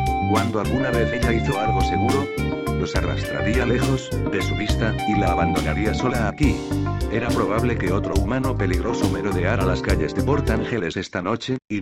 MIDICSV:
0, 0, Header, 1, 8, 480
1, 0, Start_track
1, 0, Tempo, 578035
1, 1020, Time_signature, 6, 3, 24, 8
1, 8928, End_track
2, 0, Start_track
2, 0, Title_t, "Lead electric guitar"
2, 0, Program_c, 0, 29
2, 0, Note_on_c, 0, 79, 85
2, 296, Note_on_c, 0, 77, 83
2, 318, Note_off_c, 0, 79, 0
2, 361, Note_off_c, 0, 77, 0
2, 549, Note_on_c, 0, 74, 84
2, 1017, Note_off_c, 0, 74, 0
2, 1020, Note_on_c, 0, 77, 89
2, 1207, Note_off_c, 0, 77, 0
2, 1213, Note_on_c, 0, 81, 69
2, 1266, Note_off_c, 0, 81, 0
2, 1286, Note_on_c, 0, 79, 90
2, 1744, Note_on_c, 0, 69, 77
2, 1767, Note_off_c, 0, 79, 0
2, 1965, Note_off_c, 0, 69, 0
2, 1989, Note_on_c, 0, 70, 79
2, 2431, Note_off_c, 0, 70, 0
2, 2453, Note_on_c, 0, 72, 81
2, 2683, Note_on_c, 0, 74, 71
2, 2704, Note_off_c, 0, 72, 0
2, 2937, Note_on_c, 0, 72, 75
2, 2939, Note_off_c, 0, 74, 0
2, 3469, Note_off_c, 0, 72, 0
2, 3469, Note_on_c, 0, 70, 75
2, 3658, Note_on_c, 0, 77, 86
2, 3680, Note_off_c, 0, 70, 0
2, 3888, Note_off_c, 0, 77, 0
2, 3892, Note_on_c, 0, 75, 80
2, 4139, Note_on_c, 0, 79, 90
2, 4143, Note_off_c, 0, 75, 0
2, 4586, Note_off_c, 0, 79, 0
2, 4618, Note_on_c, 0, 78, 75
2, 5126, Note_off_c, 0, 78, 0
2, 8928, End_track
3, 0, Start_track
3, 0, Title_t, "Analog synth pad"
3, 0, Program_c, 1, 89
3, 5342, Note_on_c, 1, 81, 54
3, 5346, Note_on_c, 1, 65, 54
3, 5348, Note_on_c, 1, 55, 63
3, 5350, Note_on_c, 1, 70, 73
3, 6751, Note_off_c, 1, 55, 0
3, 6761, Note_on_c, 1, 55, 60
3, 6765, Note_on_c, 1, 60, 57
3, 6766, Note_on_c, 1, 67, 63
3, 6767, Note_off_c, 1, 81, 0
3, 6769, Note_off_c, 1, 65, 0
3, 6770, Note_off_c, 1, 70, 0
3, 8196, Note_off_c, 1, 55, 0
3, 8197, Note_off_c, 1, 60, 0
3, 8222, Note_on_c, 1, 52, 55
3, 8225, Note_on_c, 1, 69, 71
3, 8928, Note_off_c, 1, 52, 0
3, 8928, Note_off_c, 1, 67, 0
3, 8928, Note_off_c, 1, 69, 0
3, 8928, End_track
4, 0, Start_track
4, 0, Title_t, "Clean electric guitar"
4, 0, Program_c, 2, 27
4, 0, Note_on_c, 2, 67, 66
4, 112, Note_off_c, 2, 67, 0
4, 302, Note_on_c, 2, 65, 72
4, 472, Note_off_c, 2, 65, 0
4, 669, Note_on_c, 2, 63, 57
4, 751, Note_off_c, 2, 63, 0
4, 784, Note_on_c, 2, 65, 70
4, 953, Note_off_c, 2, 65, 0
4, 1025, Note_on_c, 2, 65, 72
4, 1194, Note_off_c, 2, 65, 0
4, 1373, Note_on_c, 2, 67, 67
4, 1546, Note_off_c, 2, 67, 0
4, 1732, Note_on_c, 2, 65, 79
4, 1906, Note_off_c, 2, 65, 0
4, 2093, Note_on_c, 2, 63, 66
4, 2181, Note_off_c, 2, 63, 0
4, 2214, Note_on_c, 2, 65, 74
4, 2387, Note_off_c, 2, 65, 0
4, 2458, Note_on_c, 2, 62, 91
4, 2630, Note_off_c, 2, 62, 0
4, 2816, Note_on_c, 2, 67, 70
4, 2988, Note_off_c, 2, 67, 0
4, 3171, Note_on_c, 2, 65, 70
4, 3345, Note_off_c, 2, 65, 0
4, 3541, Note_on_c, 2, 63, 69
4, 3626, Note_off_c, 2, 63, 0
4, 3655, Note_on_c, 2, 65, 72
4, 3827, Note_off_c, 2, 65, 0
4, 3899, Note_on_c, 2, 63, 81
4, 4070, Note_off_c, 2, 63, 0
4, 4263, Note_on_c, 2, 67, 66
4, 4433, Note_off_c, 2, 67, 0
4, 4617, Note_on_c, 2, 66, 82
4, 4789, Note_off_c, 2, 66, 0
4, 4980, Note_on_c, 2, 64, 69
4, 5066, Note_off_c, 2, 64, 0
4, 5102, Note_on_c, 2, 66, 63
4, 5272, Note_off_c, 2, 66, 0
4, 5574, Note_on_c, 2, 62, 70
4, 5661, Note_off_c, 2, 62, 0
4, 5699, Note_on_c, 2, 65, 58
4, 5870, Note_off_c, 2, 65, 0
4, 6053, Note_on_c, 2, 62, 83
4, 6226, Note_off_c, 2, 62, 0
4, 6288, Note_on_c, 2, 65, 67
4, 6463, Note_off_c, 2, 65, 0
4, 6537, Note_on_c, 2, 62, 69
4, 6709, Note_off_c, 2, 62, 0
4, 7011, Note_on_c, 2, 63, 71
4, 7099, Note_off_c, 2, 63, 0
4, 7138, Note_on_c, 2, 67, 61
4, 7310, Note_off_c, 2, 67, 0
4, 7485, Note_on_c, 2, 63, 73
4, 7661, Note_off_c, 2, 63, 0
4, 7733, Note_on_c, 2, 67, 77
4, 7906, Note_off_c, 2, 67, 0
4, 7979, Note_on_c, 2, 62, 64
4, 8150, Note_off_c, 2, 62, 0
4, 8458, Note_on_c, 2, 60, 72
4, 8544, Note_off_c, 2, 60, 0
4, 8579, Note_on_c, 2, 64, 59
4, 8750, Note_off_c, 2, 64, 0
4, 8928, End_track
5, 0, Start_track
5, 0, Title_t, "Grand piano"
5, 0, Program_c, 3, 0
5, 54, Note_on_c, 3, 50, 61
5, 57, Note_on_c, 3, 60, 64
5, 58, Note_on_c, 3, 55, 61
5, 60, Note_on_c, 3, 65, 62
5, 62, Note_on_c, 3, 69, 74
5, 377, Note_off_c, 3, 50, 0
5, 378, Note_off_c, 3, 60, 0
5, 379, Note_off_c, 3, 55, 0
5, 380, Note_off_c, 3, 65, 0
5, 380, Note_off_c, 3, 69, 0
5, 531, Note_on_c, 3, 50, 69
5, 534, Note_on_c, 3, 55, 67
5, 535, Note_on_c, 3, 60, 61
5, 536, Note_on_c, 3, 65, 63
5, 541, Note_on_c, 3, 72, 76
5, 855, Note_off_c, 3, 50, 0
5, 856, Note_off_c, 3, 55, 0
5, 857, Note_off_c, 3, 60, 0
5, 858, Note_off_c, 3, 65, 0
5, 860, Note_off_c, 3, 72, 0
5, 1010, Note_on_c, 3, 50, 67
5, 1012, Note_on_c, 3, 55, 60
5, 1016, Note_on_c, 3, 72, 61
5, 1017, Note_on_c, 3, 65, 59
5, 1018, Note_on_c, 3, 60, 57
5, 1335, Note_off_c, 3, 50, 0
5, 1336, Note_off_c, 3, 55, 0
5, 1338, Note_off_c, 3, 65, 0
5, 1338, Note_off_c, 3, 72, 0
5, 1339, Note_off_c, 3, 60, 0
5, 1489, Note_on_c, 3, 50, 75
5, 1491, Note_on_c, 3, 55, 63
5, 1493, Note_on_c, 3, 60, 64
5, 1498, Note_on_c, 3, 65, 63
5, 1498, Note_on_c, 3, 69, 74
5, 1814, Note_off_c, 3, 50, 0
5, 1815, Note_off_c, 3, 55, 0
5, 1816, Note_off_c, 3, 60, 0
5, 1818, Note_off_c, 3, 69, 0
5, 1819, Note_off_c, 3, 65, 0
5, 1960, Note_on_c, 3, 55, 61
5, 1961, Note_on_c, 3, 50, 69
5, 1966, Note_on_c, 3, 60, 61
5, 1968, Note_on_c, 3, 65, 60
5, 1970, Note_on_c, 3, 67, 67
5, 2290, Note_off_c, 3, 50, 0
5, 2290, Note_off_c, 3, 55, 0
5, 2292, Note_off_c, 3, 60, 0
5, 2293, Note_off_c, 3, 65, 0
5, 2294, Note_off_c, 3, 67, 0
5, 2447, Note_on_c, 3, 50, 69
5, 2454, Note_on_c, 3, 55, 58
5, 2457, Note_on_c, 3, 60, 60
5, 2458, Note_on_c, 3, 65, 54
5, 2459, Note_on_c, 3, 69, 64
5, 2773, Note_off_c, 3, 50, 0
5, 2777, Note_off_c, 3, 55, 0
5, 2778, Note_off_c, 3, 60, 0
5, 2779, Note_off_c, 3, 65, 0
5, 2779, Note_off_c, 3, 69, 0
5, 2937, Note_on_c, 3, 50, 68
5, 2939, Note_on_c, 3, 55, 61
5, 2939, Note_on_c, 3, 60, 54
5, 2940, Note_on_c, 3, 65, 61
5, 2947, Note_on_c, 3, 67, 70
5, 3258, Note_off_c, 3, 50, 0
5, 3259, Note_off_c, 3, 55, 0
5, 3259, Note_off_c, 3, 60, 0
5, 3260, Note_off_c, 3, 65, 0
5, 3263, Note_off_c, 3, 67, 0
5, 3411, Note_on_c, 3, 50, 68
5, 3414, Note_on_c, 3, 55, 65
5, 3417, Note_on_c, 3, 60, 72
5, 3417, Note_on_c, 3, 69, 75
5, 3418, Note_on_c, 3, 65, 69
5, 3735, Note_off_c, 3, 50, 0
5, 3736, Note_off_c, 3, 55, 0
5, 3738, Note_off_c, 3, 60, 0
5, 3738, Note_off_c, 3, 69, 0
5, 3739, Note_off_c, 3, 65, 0
5, 3887, Note_on_c, 3, 50, 65
5, 3890, Note_on_c, 3, 55, 55
5, 3893, Note_on_c, 3, 60, 61
5, 3894, Note_on_c, 3, 65, 58
5, 3899, Note_on_c, 3, 70, 69
5, 4213, Note_off_c, 3, 50, 0
5, 4215, Note_off_c, 3, 55, 0
5, 4216, Note_off_c, 3, 60, 0
5, 4217, Note_off_c, 3, 65, 0
5, 4219, Note_off_c, 3, 70, 0
5, 4376, Note_on_c, 3, 50, 74
5, 4377, Note_on_c, 3, 55, 63
5, 4381, Note_on_c, 3, 65, 68
5, 4384, Note_on_c, 3, 60, 66
5, 4385, Note_on_c, 3, 70, 86
5, 4618, Note_off_c, 3, 50, 0
5, 4619, Note_off_c, 3, 55, 0
5, 4620, Note_off_c, 3, 65, 0
5, 4622, Note_off_c, 3, 60, 0
5, 4623, Note_off_c, 3, 70, 0
5, 4852, Note_on_c, 3, 54, 60
5, 4854, Note_on_c, 3, 58, 63
5, 4859, Note_on_c, 3, 60, 62
5, 4862, Note_on_c, 3, 62, 64
5, 4863, Note_on_c, 3, 69, 70
5, 5176, Note_off_c, 3, 54, 0
5, 5177, Note_off_c, 3, 58, 0
5, 5179, Note_off_c, 3, 60, 0
5, 5181, Note_off_c, 3, 62, 0
5, 5181, Note_off_c, 3, 69, 0
5, 5338, Note_on_c, 3, 50, 79
5, 5340, Note_on_c, 3, 55, 64
5, 5342, Note_on_c, 3, 60, 65
5, 5346, Note_on_c, 3, 65, 69
5, 5351, Note_on_c, 3, 70, 77
5, 5658, Note_off_c, 3, 50, 0
5, 5660, Note_off_c, 3, 55, 0
5, 5661, Note_off_c, 3, 60, 0
5, 5663, Note_off_c, 3, 65, 0
5, 5665, Note_off_c, 3, 70, 0
5, 5817, Note_on_c, 3, 50, 62
5, 5821, Note_on_c, 3, 55, 54
5, 5824, Note_on_c, 3, 60, 58
5, 5825, Note_on_c, 3, 65, 61
5, 5826, Note_on_c, 3, 72, 71
5, 5942, Note_on_c, 3, 74, 59
5, 5978, Note_off_c, 3, 50, 0
5, 5980, Note_off_c, 3, 55, 0
5, 5982, Note_off_c, 3, 60, 0
5, 5982, Note_off_c, 3, 65, 0
5, 5983, Note_off_c, 3, 72, 0
5, 6052, Note_on_c, 3, 50, 62
5, 6058, Note_off_c, 3, 74, 0
5, 6059, Note_on_c, 3, 55, 55
5, 6060, Note_on_c, 3, 65, 51
5, 6061, Note_on_c, 3, 70, 69
5, 6062, Note_on_c, 3, 60, 52
5, 6064, Note_on_c, 3, 72, 67
5, 6136, Note_off_c, 3, 50, 0
5, 6139, Note_off_c, 3, 55, 0
5, 6140, Note_off_c, 3, 65, 0
5, 6141, Note_off_c, 3, 60, 0
5, 6142, Note_off_c, 3, 72, 0
5, 6171, Note_on_c, 3, 50, 59
5, 6175, Note_on_c, 3, 55, 56
5, 6177, Note_off_c, 3, 70, 0
5, 6178, Note_on_c, 3, 60, 55
5, 6182, Note_on_c, 3, 65, 55
5, 6183, Note_on_c, 3, 72, 69
5, 6187, Note_on_c, 3, 67, 58
5, 6300, Note_off_c, 3, 67, 0
5, 6323, Note_on_c, 3, 69, 76
5, 6428, Note_off_c, 3, 69, 0
5, 6432, Note_off_c, 3, 72, 0
5, 6444, Note_on_c, 3, 72, 64
5, 6545, Note_on_c, 3, 74, 78
5, 6549, Note_off_c, 3, 72, 0
5, 6659, Note_off_c, 3, 74, 0
5, 6673, Note_on_c, 3, 76, 85
5, 6739, Note_on_c, 3, 74, 49
5, 6770, Note_off_c, 3, 74, 0
5, 6776, Note_off_c, 3, 50, 0
5, 6778, Note_off_c, 3, 55, 0
5, 6779, Note_off_c, 3, 60, 0
5, 6779, Note_on_c, 3, 75, 62
5, 6781, Note_off_c, 3, 65, 0
5, 6783, Note_off_c, 3, 76, 0
5, 6923, Note_off_c, 3, 75, 0
5, 7374, Note_on_c, 3, 50, 99
5, 7375, Note_on_c, 3, 55, 85
5, 7378, Note_on_c, 3, 65, 87
5, 7380, Note_on_c, 3, 60, 79
5, 7385, Note_on_c, 3, 70, 110
5, 7776, Note_off_c, 3, 50, 0
5, 7777, Note_off_c, 3, 55, 0
5, 7779, Note_off_c, 3, 65, 0
5, 7780, Note_off_c, 3, 60, 0
5, 7782, Note_off_c, 3, 70, 0
5, 7971, Note_on_c, 3, 50, 92
5, 7975, Note_on_c, 3, 55, 79
5, 7978, Note_on_c, 3, 65, 76
5, 7979, Note_on_c, 3, 60, 87
5, 7982, Note_on_c, 3, 70, 103
5, 8135, Note_off_c, 3, 50, 0
5, 8137, Note_off_c, 3, 55, 0
5, 8139, Note_off_c, 3, 60, 0
5, 8139, Note_off_c, 3, 65, 0
5, 8141, Note_off_c, 3, 70, 0
5, 8216, Note_on_c, 3, 52, 67
5, 8218, Note_on_c, 3, 57, 63
5, 8218, Note_on_c, 3, 62, 79
5, 8222, Note_on_c, 3, 67, 70
5, 8223, Note_on_c, 3, 72, 89
5, 8537, Note_off_c, 3, 52, 0
5, 8538, Note_off_c, 3, 57, 0
5, 8538, Note_off_c, 3, 62, 0
5, 8540, Note_off_c, 3, 67, 0
5, 8541, Note_off_c, 3, 72, 0
5, 8691, Note_on_c, 3, 52, 67
5, 8694, Note_on_c, 3, 57, 72
5, 8698, Note_on_c, 3, 67, 72
5, 8700, Note_on_c, 3, 62, 64
5, 8702, Note_on_c, 3, 72, 78
5, 8855, Note_off_c, 3, 52, 0
5, 8856, Note_off_c, 3, 57, 0
5, 8858, Note_off_c, 3, 67, 0
5, 8860, Note_off_c, 3, 62, 0
5, 8860, Note_off_c, 3, 72, 0
5, 8928, End_track
6, 0, Start_track
6, 0, Title_t, "Fingered electric bass"
6, 0, Program_c, 4, 33
6, 181, Note_on_c, 4, 43, 78
6, 388, Note_off_c, 4, 43, 0
6, 531, Note_on_c, 4, 38, 84
6, 639, Note_off_c, 4, 38, 0
6, 768, Note_on_c, 4, 38, 79
6, 877, Note_off_c, 4, 38, 0
6, 1020, Note_on_c, 4, 38, 108
6, 1228, Note_off_c, 4, 38, 0
6, 1385, Note_on_c, 4, 36, 83
6, 1487, Note_off_c, 4, 36, 0
6, 1617, Note_on_c, 4, 43, 84
6, 1826, Note_off_c, 4, 43, 0
6, 1978, Note_on_c, 4, 38, 78
6, 2083, Note_off_c, 4, 38, 0
6, 2221, Note_on_c, 4, 38, 83
6, 2324, Note_off_c, 4, 38, 0
6, 2456, Note_on_c, 4, 31, 102
6, 2666, Note_off_c, 4, 31, 0
6, 2820, Note_on_c, 4, 29, 72
6, 2924, Note_off_c, 4, 29, 0
6, 3061, Note_on_c, 4, 36, 80
6, 3268, Note_off_c, 4, 36, 0
6, 3420, Note_on_c, 4, 31, 87
6, 3524, Note_off_c, 4, 31, 0
6, 3669, Note_on_c, 4, 31, 92
6, 3769, Note_off_c, 4, 31, 0
6, 3901, Note_on_c, 4, 36, 98
6, 4108, Note_off_c, 4, 36, 0
6, 4271, Note_on_c, 4, 34, 70
6, 4370, Note_off_c, 4, 34, 0
6, 4495, Note_on_c, 4, 41, 82
6, 4601, Note_off_c, 4, 41, 0
6, 4628, Note_on_c, 4, 38, 85
6, 4833, Note_off_c, 4, 38, 0
6, 4863, Note_on_c, 4, 38, 81
6, 4965, Note_off_c, 4, 38, 0
6, 5098, Note_on_c, 4, 38, 89
6, 5203, Note_off_c, 4, 38, 0
6, 5343, Note_on_c, 4, 31, 86
6, 5446, Note_off_c, 4, 31, 0
6, 5569, Note_on_c, 4, 31, 73
6, 5781, Note_off_c, 4, 31, 0
6, 6038, Note_on_c, 4, 29, 85
6, 6152, Note_off_c, 4, 29, 0
6, 6280, Note_on_c, 4, 29, 73
6, 6497, Note_off_c, 4, 29, 0
6, 6529, Note_on_c, 4, 31, 74
6, 6638, Note_off_c, 4, 31, 0
6, 6780, Note_on_c, 4, 32, 90
6, 6884, Note_off_c, 4, 32, 0
6, 7007, Note_on_c, 4, 32, 75
6, 7221, Note_off_c, 4, 32, 0
6, 7499, Note_on_c, 4, 31, 82
6, 7603, Note_off_c, 4, 31, 0
6, 7745, Note_on_c, 4, 31, 78
6, 7951, Note_off_c, 4, 31, 0
6, 7980, Note_on_c, 4, 36, 85
6, 8084, Note_off_c, 4, 36, 0
6, 8215, Note_on_c, 4, 29, 93
6, 8321, Note_off_c, 4, 29, 0
6, 8462, Note_on_c, 4, 29, 77
6, 8669, Note_off_c, 4, 29, 0
6, 8928, End_track
7, 0, Start_track
7, 0, Title_t, "Muted fingered electric bass strokes"
7, 657, Note_on_c, 9, 29, 33
7, 740, Note_off_c, 9, 29, 0
7, 2099, Note_on_c, 9, 29, 31
7, 2182, Note_off_c, 9, 29, 0
7, 3551, Note_on_c, 9, 29, 36
7, 3634, Note_off_c, 9, 29, 0
7, 4989, Note_on_c, 9, 29, 33
7, 5072, Note_off_c, 9, 29, 0
7, 5449, Note_on_c, 9, 29, 34
7, 5532, Note_off_c, 9, 29, 0
7, 6163, Note_on_c, 9, 29, 30
7, 6246, Note_off_c, 9, 29, 0
7, 6892, Note_on_c, 9, 29, 31
7, 6975, Note_off_c, 9, 29, 0
7, 7620, Note_on_c, 9, 29, 31
7, 7703, Note_off_c, 9, 29, 0
7, 8351, Note_on_c, 9, 29, 34
7, 8435, Note_off_c, 9, 29, 0
7, 8928, End_track
8, 0, Start_track
8, 0, Title_t, "Drums"
8, 50, Note_on_c, 9, 42, 52
8, 55, Note_on_c, 9, 36, 61
8, 134, Note_off_c, 9, 42, 0
8, 138, Note_off_c, 9, 36, 0
8, 292, Note_on_c, 9, 42, 60
8, 302, Note_on_c, 9, 38, 82
8, 375, Note_off_c, 9, 42, 0
8, 385, Note_off_c, 9, 38, 0
8, 538, Note_on_c, 9, 42, 59
8, 621, Note_off_c, 9, 42, 0
8, 776, Note_on_c, 9, 42, 55
8, 859, Note_off_c, 9, 42, 0
8, 1018, Note_on_c, 9, 42, 91
8, 1019, Note_on_c, 9, 36, 109
8, 1101, Note_off_c, 9, 42, 0
8, 1102, Note_off_c, 9, 36, 0
8, 1263, Note_on_c, 9, 42, 68
8, 1346, Note_off_c, 9, 42, 0
8, 1499, Note_on_c, 9, 36, 68
8, 1499, Note_on_c, 9, 42, 54
8, 1582, Note_off_c, 9, 36, 0
8, 1582, Note_off_c, 9, 42, 0
8, 1736, Note_on_c, 9, 42, 70
8, 1746, Note_on_c, 9, 38, 101
8, 1819, Note_off_c, 9, 42, 0
8, 1829, Note_off_c, 9, 38, 0
8, 1973, Note_on_c, 9, 42, 50
8, 2056, Note_off_c, 9, 42, 0
8, 2215, Note_on_c, 9, 42, 55
8, 2298, Note_off_c, 9, 42, 0
8, 2456, Note_on_c, 9, 36, 113
8, 2458, Note_on_c, 9, 42, 80
8, 2539, Note_off_c, 9, 36, 0
8, 2541, Note_off_c, 9, 42, 0
8, 2696, Note_on_c, 9, 42, 58
8, 2779, Note_off_c, 9, 42, 0
8, 2937, Note_on_c, 9, 36, 69
8, 2941, Note_on_c, 9, 42, 49
8, 3020, Note_off_c, 9, 36, 0
8, 3024, Note_off_c, 9, 42, 0
8, 3171, Note_on_c, 9, 42, 61
8, 3181, Note_on_c, 9, 38, 95
8, 3254, Note_off_c, 9, 42, 0
8, 3264, Note_off_c, 9, 38, 0
8, 3417, Note_on_c, 9, 42, 57
8, 3500, Note_off_c, 9, 42, 0
8, 3659, Note_on_c, 9, 42, 54
8, 3742, Note_off_c, 9, 42, 0
8, 3898, Note_on_c, 9, 36, 108
8, 3901, Note_on_c, 9, 42, 82
8, 3981, Note_off_c, 9, 36, 0
8, 3984, Note_off_c, 9, 42, 0
8, 4143, Note_on_c, 9, 42, 61
8, 4226, Note_off_c, 9, 42, 0
8, 4377, Note_on_c, 9, 42, 52
8, 4378, Note_on_c, 9, 36, 62
8, 4460, Note_off_c, 9, 42, 0
8, 4461, Note_off_c, 9, 36, 0
8, 4617, Note_on_c, 9, 42, 74
8, 4627, Note_on_c, 9, 38, 98
8, 4700, Note_off_c, 9, 42, 0
8, 4710, Note_off_c, 9, 38, 0
8, 4861, Note_on_c, 9, 42, 50
8, 4944, Note_off_c, 9, 42, 0
8, 5103, Note_on_c, 9, 42, 61
8, 5186, Note_off_c, 9, 42, 0
8, 5340, Note_on_c, 9, 36, 97
8, 5344, Note_on_c, 9, 49, 99
8, 5423, Note_off_c, 9, 36, 0
8, 5427, Note_off_c, 9, 49, 0
8, 5581, Note_on_c, 9, 42, 56
8, 5664, Note_off_c, 9, 42, 0
8, 5819, Note_on_c, 9, 36, 60
8, 5821, Note_on_c, 9, 42, 47
8, 5902, Note_off_c, 9, 36, 0
8, 5904, Note_off_c, 9, 42, 0
8, 6057, Note_on_c, 9, 42, 67
8, 6067, Note_on_c, 9, 38, 87
8, 6140, Note_off_c, 9, 42, 0
8, 6150, Note_off_c, 9, 38, 0
8, 6298, Note_on_c, 9, 42, 57
8, 6381, Note_off_c, 9, 42, 0
8, 6533, Note_on_c, 9, 42, 49
8, 6616, Note_off_c, 9, 42, 0
8, 6772, Note_on_c, 9, 42, 80
8, 6774, Note_on_c, 9, 36, 103
8, 6855, Note_off_c, 9, 42, 0
8, 6858, Note_off_c, 9, 36, 0
8, 7008, Note_on_c, 9, 42, 53
8, 7091, Note_off_c, 9, 42, 0
8, 7253, Note_on_c, 9, 42, 50
8, 7254, Note_on_c, 9, 36, 69
8, 7336, Note_off_c, 9, 42, 0
8, 7337, Note_off_c, 9, 36, 0
8, 7492, Note_on_c, 9, 42, 65
8, 7502, Note_on_c, 9, 38, 93
8, 7575, Note_off_c, 9, 42, 0
8, 7585, Note_off_c, 9, 38, 0
8, 7735, Note_on_c, 9, 42, 53
8, 7818, Note_off_c, 9, 42, 0
8, 7977, Note_on_c, 9, 42, 52
8, 8060, Note_off_c, 9, 42, 0
8, 8217, Note_on_c, 9, 36, 107
8, 8217, Note_on_c, 9, 42, 83
8, 8300, Note_off_c, 9, 36, 0
8, 8300, Note_off_c, 9, 42, 0
8, 8462, Note_on_c, 9, 42, 53
8, 8545, Note_off_c, 9, 42, 0
8, 8695, Note_on_c, 9, 42, 51
8, 8697, Note_on_c, 9, 36, 62
8, 8778, Note_off_c, 9, 42, 0
8, 8780, Note_off_c, 9, 36, 0
8, 8928, End_track
0, 0, End_of_file